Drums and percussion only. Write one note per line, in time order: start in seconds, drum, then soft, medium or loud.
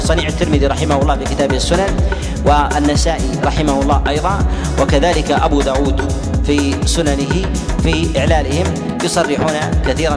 0.05 kick loud
0.05 closed hi-hat soft
0.05 muted conga medium
0.05 shaker soft
0.18 cross-stick medium
0.28 kick medium
0.28 open hi-hat medium
0.28 muted conga soft
0.28 shaker medium
0.42 open hi-hat soft
0.42 mid tom medium
0.42 high conga medium
0.42 low conga medium
0.42 shaker medium
0.53 kick loud
0.53 closed hi-hat soft
0.53 shaker soft
0.66 muted conga soft
0.77 open hi-hat medium
0.77 mid tom medium
0.77 darbuka ka medium
0.77 shaker medium
0.91 closed hi-hat medium
0.91 muted conga soft
0.91 darbuka tek medium
0.91 low conga loud
0.91 shaker medium
1.01 kick loud
1.01 closed hi-hat soft
1.01 shaker soft
1.15 muted conga soft
1.15 high conga loud
1.26 open hi-hat medium
1.26 darbuka tek loud
1.26 shaker medium
1.39 closed hi-hat medium
1.39 muted conga soft
1.39 high conga medium
1.39 shaker soft
1.49 kick loud
1.49 cross-stick loud
1.49 closed hi-hat soft
1.49 shaker soft
1.63 high conga medium
1.74 open hi-hat medium
1.74 muted conga medium
1.74 darbuka ka loud
1.74 high conga medium
1.74 darbuka tek loud
1.74 shaker loud
1.88 closed hi-hat medium
1.88 darbuka ka loud
1.88 darbuka tek medium
1.88 shaker soft
1.98 kick loud
1.98 closed hi-hat soft
1.98 muted conga soft
1.98 shaker soft
2.12 cross-stick medium
2.22 kick medium
2.22 open hi-hat medium
2.22 muted conga soft
2.22 shaker loud
2.36 closed hi-hat medium
2.36 high conga medium
2.36 shaker soft
2.47 kick loud
2.47 closed hi-hat soft
2.47 shaker soft
2.61 muted conga soft
2.71 cross-stick medium
2.71 open hi-hat medium
2.71 darbuka ka medium
2.71 shaker medium
2.84 closed hi-hat medium
2.84 muted conga soft
2.84 darbuka tek medium
2.84 shaker medium
2.95 kick loud
2.95 closed hi-hat soft
2.95 shaker soft
3.08 darbuka ka medium
3.08 muted conga soft
3.18 open hi-hat medium
3.18 high conga medium
3.18 low conga loud
3.18 shaker medium
3.33 closed hi-hat medium
3.33 mid tom medium
3.33 muted conga soft
3.33 shaker soft
3.43 kick loud
3.43 cross-stick medium
3.43 closed hi-hat soft
3.43 shaker soft
3.57 darbuka ka medium
3.57 darbuka tek loud
3.57 high conga medium
3.67 open hi-hat medium
3.67 muted conga medium
3.67 high conga loud
3.67 shaker medium
3.82 closed hi-hat medium
3.82 darbuka tek medium
3.82 shaker medium
3.92 kick loud
3.92 closed hi-hat soft
3.92 muted conga soft
3.92 shaker soft
4.06 cross-stick medium
4.16 kick medium
4.16 open hi-hat medium
4.16 muted conga soft
4.16 shaker medium
4.30 open hi-hat soft
4.30 mid tom medium
4.30 high conga medium
4.30 low conga medium
4.30 shaker medium
4.40 kick loud
4.40 closed hi-hat soft
4.40 shaker soft
4.54 muted conga medium
4.64 open hi-hat medium
4.64 mid tom medium
4.64 darbuka ka medium
4.64 shaker medium
4.78 closed hi-hat medium
4.78 muted conga soft
4.78 darbuka tek medium
4.78 low conga medium
4.78 shaker medium
4.88 kick loud
4.88 closed hi-hat soft
4.88 shaker soft
5.02 muted conga soft
5.02 high conga loud
5.12 open hi-hat medium
5.12 darbuka tek medium
5.12 shaker medium
5.26 closed hi-hat medium
5.26 muted conga soft
5.26 high conga medium
5.26 shaker medium
5.37 kick loud
5.37 cross-stick medium
5.37 closed hi-hat soft
5.37 shaker soft
5.51 high conga medium
5.60 open hi-hat medium
5.60 darbuka ka loud
5.60 muted conga soft
5.60 high conga medium
5.60 darbuka tek medium
5.60 shaker medium
5.75 closed hi-hat medium
5.75 darbuka ka loud
5.75 darbuka tek medium
5.75 shaker soft
5.85 kick loud
5.85 closed hi-hat soft
5.85 muted conga soft
5.85 shaker soft
5.99 cross-stick medium
6.09 kick medium
6.09 open hi-hat medium
6.09 muted conga soft
6.09 shaker medium
6.23 closed hi-hat medium
6.23 high conga medium
6.23 shaker soft
6.34 kick loud
6.34 closed hi-hat soft
6.34 shaker soft
6.47 muted conga medium
6.58 cross-stick medium
6.58 open hi-hat medium
6.58 darbuka ka medium
6.58 shaker medium
6.72 closed hi-hat medium
6.72 muted conga soft
6.72 darbuka tek medium
6.72 shaker soft
6.82 kick loud
6.82 closed hi-hat soft
6.82 shaker soft
6.95 darbuka ka medium
6.95 muted conga medium
7.06 open hi-hat medium
7.06 high conga medium
7.06 low conga loud
7.06 shaker medium
7.20 closed hi-hat medium
7.20 mid tom medium
7.20 muted conga soft
7.20 shaker medium
7.30 kick loud
7.30 cross-stick medium
7.30 closed hi-hat soft
7.30 shaker soft
7.44 darbuka ka medium
7.44 darbuka tek medium
7.44 high conga medium
7.54 open hi-hat medium
7.54 muted conga soft
7.54 high conga medium
7.54 shaker medium
7.69 closed hi-hat medium
7.69 darbuka tek medium
7.69 shaker soft
7.79 kick loud
7.79 closed hi-hat soft
7.79 muted conga medium
7.79 shaker soft
7.93 cross-stick medium
8.03 kick medium
8.03 open hi-hat medium
8.03 muted conga soft
8.03 shaker medium
8.17 open hi-hat medium
8.17 mid tom medium
8.17 high conga loud
8.17 low conga medium
8.17 shaker medium
8.27 kick loud
8.27 closed hi-hat soft
8.27 shaker soft
8.42 muted conga medium
8.51 open hi-hat medium
8.51 mid tom medium
8.51 darbuka ka medium
8.51 shaker medium
8.65 closed hi-hat medium
8.65 muted conga soft
8.65 darbuka tek medium
8.65 low conga loud
8.65 shaker soft
8.76 closed hi-hat soft
8.76 high conga medium
8.76 shaker soft
8.89 muted conga soft
8.89 high conga loud
9.00 open hi-hat medium
9.00 darbuka tek medium
9.00 shaker medium
9.14 closed hi-hat medium
9.14 muted conga soft
9.14 high conga medium
9.14 shaker medium
9.24 cross-stick medium
9.24 closed hi-hat soft
9.24 high tom medium
9.24 darbuka tek medium
9.24 shaker soft
9.38 high tom medium
9.38 high conga medium
9.48 open hi-hat medium
9.48 darbuka ka loud
9.48 muted conga medium
9.48 darbuka tek loud
9.48 high conga medium
9.48 shaker medium
9.62 closed hi-hat medium
9.62 mid tom medium
9.62 darbuka ka loud
9.62 darbuka tek medium
9.62 shaker medium
9.72 kick loud
9.72 closed hi-hat soft
9.72 muted conga soft
9.72 shaker soft
9.86 cross-stick medium
9.97 kick medium
9.97 open hi-hat loud
9.97 muted conga soft
9.97 shaker medium
10.10 closed hi-hat medium
10.10 high conga medium
10.10 shaker medium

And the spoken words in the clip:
صنيع الترمذي رحمه الله في كتابه السنن والنسائي رحمه الله أيضا. وكذلك أبو داود في سننه في إعلالهم يصرحون كثيرا